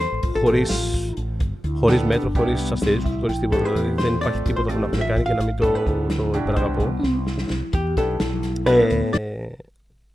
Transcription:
Already playing: A4
0.00 C5, closed hi-hat
0.12 A1
0.23 A1 F4, kick, closed hi-hat
0.35 A1 A4
0.46 A3 C4 F4 G4 A4, closed hi-hat
0.69 A1 F4, snare, closed hi-hat
0.94 kick, closed hi-hat
1.17 A1, closed hi-hat
1.40 G1, kick, closed hi-hat
1.64 D2 E4, closed hi-hat
1.88 B3 D4 G4 A4, snare, closed hi-hat
2.12 D4, closed hi-hat
2.23 G1
2.35 C2 B3 D4 E4 G4, kick, closed hi-hat
2.47 C2
2.59 B3, closed hi-hat
2.82 C2 C4, snare, closed hi-hat
3.04 E4 E5, kick, closed hi-hat
3.29 A#1 G5, closed hi-hat
3.52 A1 B3 C4 E4 G4 A4, kick, closed hi-hat
3.65 B4
3.75 E2, closed hi-hat
3.98 A4 C5, snare, closed hi-hat
4.21 A3 C4 F4 A4 D5, closed hi-hat
4.35 A1
4.46 A1 F4, kick, closed hi-hat
4.56 A1 C5
4.68 A3 C4 F4 G4 A4 D5, closed hi-hat
4.92 A1 F4, snare, closed hi-hat
5.01 E5
5.17 kick, closed hi-hat
5.26 F5
5.40 A1, closed hi-hat
5.62 G1 B3 D4 G4 A4, kick, closed hi-hat
5.75 B4
5.87 D2 E4, kick, closed hi-hat
6.10 snare, closed hi-hat
6.33 B2 D4 E4 G4, closed hi-hat
6.45 G1
6.56 C2 B3 D4 E4 G4 C5, kick, closed hi-hat
6.69 C2
6.80 B3, kick, closed hi-hat
7.03 C2 C4, snare
7.27 E4, snare
7.38 snare
7.50 C2, snare
7.73 E2 G4, kick, closed hi-hat
7.97 B1 B3 D4 E4 G4 A4, kick, snare, closed hi-hat
8.20 B1 E4, snare, closed hi-hat
8.43 snare, closed hi-hat
8.66 B3 D4 E4 A4 B4, closed hi-hat
8.90 D2, closed hi-hat
9.13 E2 E4 D5, snare, closed hi-hat

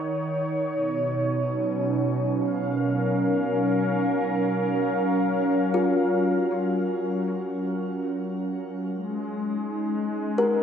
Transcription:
Already playing: D#3 D#4 C#5 F#5
0.74 B2
1.47 F#3 C#4
2.30 F5
2.60 A#4
5.74 F4
8.92 G#3
9.47 D#4
10.38 A#4

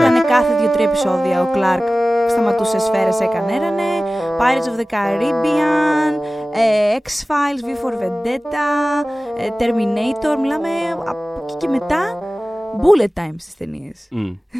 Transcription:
Already playing: E4
0.24 D4
1.02 C4
1.80 A#3
2.58 A3
3.39 G3
4.20 E3
5.04 E3
5.93 D3
7.63 A#3
8.45 D4
9.04 C4
9.25 A#3
9.45 A3
9.63 A#3
10.02 A3
10.61 G3
10.81 F3
11.01 E3
11.41 D3
11.61 E3
11.81 F3
12.21 G3
12.39 A3
12.79 F3

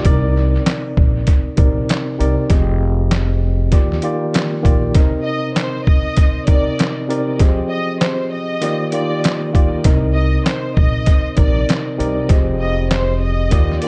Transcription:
0.04 C2 C3 C4 D#4 A#4 D5, kick, closed hi-hat
0.66 snare, clap, closed hi-hat
0.97 A#1, kick
1.27 kick, closed hi-hat
1.57 A#1 C3 C4 D#4 A#4 D5, kick, closed hi-hat
1.89 snare, clap, closed hi-hat
2.18 C2 C3 C4 D#4 A#4 D5, closed hi-hat
2.49 F1 F3 C4 G4 G#4 D#5, kick, closed hi-hat
3.11 snare, clap, closed hi-hat
3.71 D#2 D#3 A#3 F4 G4 D5, kick, closed hi-hat
3.92 snare
4.02 D#3 A#3 F4 G4 D5, closed hi-hat
4.34 snare, clap, closed hi-hat
4.63 A#1 D#3 A#3 F4 G4 D5, kick, closed hi-hat
4.94 C3 C4 D#4 A#4 D#5, kick, closed hi-hat
5.24 D#5
5.56 C5, snare, clap, closed hi-hat
5.86 D#5, kick
6.17 kick, closed hi-hat
6.47 C3 C4 D#4 A#4 D5, kick, closed hi-hat
6.79 snare, clap, closed hi-hat
7.08 C3 C4 D#4 A#4 D5, closed hi-hat
7.39 F3 C4 G4 G#4 D#5, kick, closed hi-hat
7.71 D#5
8.01 C5, snare, clap, closed hi-hat
8.33 D#5
8.61 D#3 A#3 F4 G4 D5, closed hi-hat
8.92 D#3 A#3 F4 G4 D5, closed hi-hat
9.24 snare, clap, closed hi-hat
9.53 D#3 A#3 F4 G4 D5, kick, closed hi-hat
9.84 C2 C3 C4 D#4 A#4 D#5, kick, closed hi-hat
10.14 D#5
10.46 C5, snare, clap, closed hi-hat
10.77 A#1 D#5, kick
11.06 kick, closed hi-hat
11.36 A#1 C3 C4 D#4 A#4 D5, kick, closed hi-hat
11.69 snare, clap, closed hi-hat
11.98 C2 C3 C4 D#4 A#4 D5, closed hi-hat
12.28 F1 F3 C4 G4 G#4 D#5, kick, closed hi-hat
12.61 D#5
12.91 C5, snare, clap, closed hi-hat
13.22 D#5
13.51 D#2 D#3 A#3 F4 G4 D5, kick, closed hi-hat
13.71 snare
13.81 D#3 A#3 F4 G4 D5, closed hi-hat

